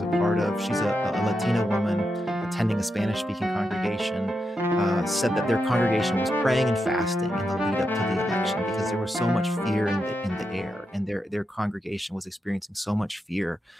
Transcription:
0.00 trombone section F3 F4
0.12 grand piano F3 F4 F5
0.41 trombone section G2 G3, grand piano A#3 A#4 D5
0.70 trombone section D3 D4, grand piano G3 G4 G5
0.84 trombone section C3 C4, grand piano C4 C5 D#5
1.13 trombone section A2 A3, grand piano F#3 F#4 F#5
1.41 grand piano F#3 F#4 F#5
1.56 trombone section A2 A3, grand piano A3 A4 C5
1.70 trombone section G2 G3, grand piano A3 A4 C5
1.86 trombone section F3 F4
1.98 grand piano A3 A4 C5
2.27 grand piano F3 F4 F5
2.42 grand piano F3 F4 F5
2.70 grand piano A#3 A#4 D5
2.98 grand piano G3 G4 G5
3.13 grand piano C4 C5 D#5
3.41 grand piano F#3 F#4 F#5
3.71 grand piano F#3 F#4 F#5
3.85 grand piano A3 A4 C5
3.99 grand piano A3 A4 C5
4.28 grand piano A3 A4 C5
4.57 grand piano F3 F4 F5, trombone section F3 F4
4.72 grand piano F3 F4 F5
4.99 trombone section G2 G3, grand piano A#3 A#4 D5
5.28 trombone section D3 D4, grand piano G3 G4 G5
5.42 trombone section C3 C4, grand piano C4 C5 D#5
5.71 trombone section C3 C4, grand piano F#3 F#4 F#5
5.99 grand piano F#3 F#4 F#5
6.14 trombone section C3 C4, grand piano A3 A4 C5
6.28 trombone section D3 D4, grand piano A3 A4 C5
6.44 trombone section A2 A3
6.57 grand piano A3 A4 C5
6.86 grand piano F3 F4 F5, trombone section F3 F4
7.00 grand piano F3 F4 F5
7.29 trombone section G2 G3, grand piano A#3 A#4 D5
7.57 trombone section D3 D4, grand piano G3 G4 G5
7.72 trombone section C3 C4, grand piano C4 C5 D#5
7.88 trombone section A2 A3
8.00 grand piano F#3 F#4 F#5
8.16 trombone section A2 A3
8.28 trombone section G2 G3, grand piano F#3 F#4 F#5
8.43 grand piano A3 A4 C5
8.56 trombone section A2 A3, grand piano A3 A4 C5
8.86 grand piano A3 A4 C5
9.14 grand piano F3 F4 F5, trombone section F3 F4
9.28 grand piano F3 F4 F5
9.57 trombone section G2 G3, grand piano A#3 A#4 D5
9.86 trombone section D3 D4, grand piano G3 G4 G5
10.01 trombone section C3 C4, grand piano C4 C5 D#5
10.29 trombone section A2 A3, grand piano F#3 F#4 F#5
10.58 grand piano F#3 F#4 F#5
10.72 trombone section A2 A3, grand piano A3 A4 C5
10.87 trombone section G2 G3, grand piano A3 A4 C5
11.02 trombone section F3 F4
11.15 grand piano A3 A4 C5
11.44 grand piano F3 F4 F5

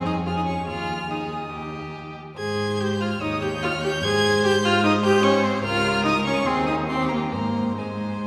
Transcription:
Already playing: cello F2, violin G#4
0.06 viola D#4, violin D#6
0.26 viola F4, violin G#4 F6
0.36 viola D#4, violin D#6
0.46 viola C#4, violin C#6
0.67 cello D#2, viola F4, violin G#4 F6
1.09 viola D#4, violin G#4 D#6
1.52 cello D#2, violin G4
2.38 cello G#2, viola G#4, violin C5 G#6
2.80 viola G4, violin G6
3.01 viola F4, violin F6
3.21 cello D#2, viola D#4, violin C#5 D#6
3.42 viola G4, violin G6
3.62 viola F4, violin F6
3.83 viola G4, violin G6
4.03 cello G#2, viola G#4, violin C5 G#6
4.44 viola G4, violin G6
4.64 viola F4, violin F6
4.85 viola D#4, violin C5 D#6
5.04 viola G4, violin G6
5.23 viola C#4, violin C#6
5.43 viola C4, violin C6
5.64 cello C#2, viola F4, violin A#4 F6
6.04 viola D#4, violin D#6
6.24 viola C#4, violin C#6
6.46 cello D#2, viola C4, violin G#4 C6
6.66 viola D#4, violin D#6
6.87 viola C4, violin G4 C6
7.08 viola A#3, violin A#5
7.31 cello G#2, viola A#3, violin C5 A#5
7.78 viola G#3, violin C5 G#5

